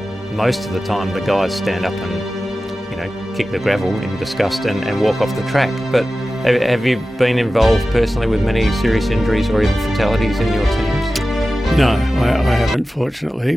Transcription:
Already playing: G2 G3 A#3 G4 A#4 D5
3.59 C3 G3 C4 G4 C5 E5
7.61 G1 G3 A#3 D4 G4 A#4 D5 G5, taiko
7.86 G1 G4 A#4 D5
8.12 G1 G4 A#4
8.36 G1 G4 A#4 D5
8.62 G1 D3 A#3 G4 A#4 D5 G5, taiko
8.87 G1 F3 G4 A#4 D5
9.12 G1 G3 G4 A#4
9.39 G1 G4 A#4 D5
9.64 G1 A#3 D4 G4 D5 G5, taiko
9.89 G1 G4 A#4 D5
10.14 G1 A#3 G4 A#4
10.39 G1 F4 G4 A#4 D5 F5
10.64 G1 A3 E4 G4 D5 E5 G5, taiko
10.90 G1 G3 G4 A#4 D5
11.15 G1 A#3 D4 G4 A#4 D5
11.40 G1 G4 A#4 D5
11.65 C2 G3 A3 C4 G4 C5 E5, taiko
11.91 C2 G3 G4 C5
12.15 C2 A3 E4 G4
12.41 C2 G4 C5 G5
12.66 C2 G3 E4 G4 C5 E5, taiko

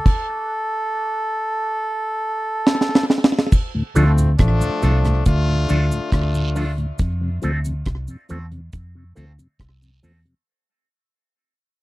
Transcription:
Already playing: A4
0.06 kick, crash
2.67 snare
2.81 snare
2.95 snare
3.10 snare
3.24 snare
3.39 snare
3.52 kick, crash, cabasa
3.75 D2 A2
3.95 D2 F3 A3 C4 D4 F4 A4, closed hi-hat, cabasa
4.18 D2 A2, closed hi-hat, cabasa
4.39 A1 F3 A3 D4, kick, cross-stick, closed hi-hat
4.61 D2 A2, cabasa
4.82 C2 F3 A3 D4 F4 A4, closed hi-hat, cabasa
5.04 D2 A2, cross-stick, closed hi-hat
5.25 D2 A3 D4 F4, kick, closed hi-hat, cabasa
5.48 D2 A2
5.69 D2 F3 A3 D4 F4 A4, closed hi-hat, cabasa
5.92 D2 A2, closed hi-hat, cabasa
6.12 D2 A3 D4 F4, kick, cross-stick, closed hi-hat, long guiro
6.34 D2 A2, cabasa
6.55 F3 A3 D4 F4 A4, open hi-hat, cabasa
6.77 D2 A2, closed hi-hat
6.98 F2, kick, closed hi-hat, cabasa
7.21 F2 C3
7.42 D2 F3 A3 C4 F4 A4, closed hi-hat, cabasa
7.65 F2 C3, closed hi-hat, cabasa
7.86 C2, kick, cross-stick, closed hi-hat
8.08 F2 C3, cabasa
8.29 E2 F3 A3 C4 F4 A4, closed hi-hat, cabasa
8.52 F2 C3, closed hi-hat
8.73 F2, kick, closed hi-hat, cabasa
8.95 F2 C3
9.15 D2 F3 A3 C4 F4 A4, closed hi-hat, cabasa
9.39 F2 C3, closed hi-hat, cabasa
9.59 C2, kick, cross-stick, closed hi-hat, long guiro
9.82 F2 C3, cabasa
10.03 E2 F3 A3 C4 F4 A4, open hi-hat, cabasa
10.25 F2 C3, closed hi-hat

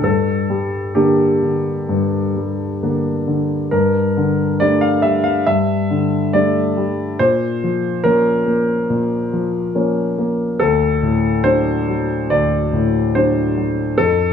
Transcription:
0.03 G2 A4
0.50 G3
0.95 D3 A#3 D4 G4
1.43 D3
1.89 G2
2.36 G3
2.83 D3 A#3 D4
3.28 D3
3.71 G2 A#4
4.17 D3
4.60 G3 A3 D4 D5
4.81 F5
5.02 G3 E5
5.24 F5
5.46 G2 E5
5.91 D3
6.33 G3 A3 D4 D5
6.77 G3
7.19 A#2 C5
7.64 F3
8.04 F3 A#3 C#4 A#4
8.46 A#3
8.90 A#2
9.33 F3
9.75 F3 A#3 C#4
10.19 A#3
10.60 D2 A4
11.03 A2
11.44 F#3 D4 C5
11.88 F#3
12.30 D2 D5
12.73 A2
13.15 F#3 D4 C5
13.58 F#3
13.98 F2 A4

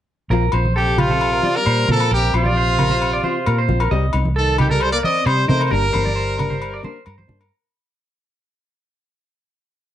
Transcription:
0.30 A#1 F3 C4 F4 A#4
0.52 A#1 C4 F4 C5, low agogo
0.65 high conga
0.76 C3 G4 A4
0.97 C4 F4 G4, low conga, low agogo
1.02 C3
1.10 A4, low conga
1.21 low agogo
1.33 A#4
1.43 C4 F4 D5, high conga
1.56 G3 A#4
1.66 A#2 C5, low agogo
1.88 A#2 C4 F4 A4 A#4, high conga, low conga
1.93 F3
2.00 A#4, low agogo
2.11 A#1 C3 G4 A#4
2.34 A#1 C3 C4 F4 C5, low agogo
2.45 D5, high conga
2.57 C5
2.79 C4 F4 A#4, low conga, low agogo
2.90 C5, low conga
3.02 low agogo
3.13 D5
3.23 C4 F4 C5, high conga
3.46 A#2 A#4, low agogo
3.58 C5
3.68 A#1 C4 F4, high conga, low conga
3.80 A#4, low agogo
3.91 C2 G3 C4 D#5, muted nylon-string guitar stroke
4.13 C2 C4 D#4, muted clean electric guitar stroke, low agogo
4.25 high conga
4.36 D#3 A4
4.58 D#3 C4 D#4 G4, low conga, low agogo
4.70 G3 A4 A#4, low conga
4.80 G3 C5, low agogo
4.92 A#3 A#4 D5
5.03 C4 D5 D#5, high conga
5.26 C3 G3 C5, low agogo
5.48 C3 A3 C4 D#4 A#4 C5, high conga, low conga
5.60 A#4 C5, low agogo
5.65 A3
5.70 G1 G3 A#3 D4 A#4
5.93 G1 A#3 D4 C5, high conga, low agogo
6.05 D5, high conga
6.16 C5
6.38 A#3 D4 A#4, low conga, low agogo
6.50 C5, low conga
6.62 low agogo
6.74 D5
6.83 A#3 D4 C5, high conga
7.06 G2 A#4, low agogo
7.18 C5, high conga
7.28 G2 A#3 D4, high conga, low conga
7.41 A#4, low agogo

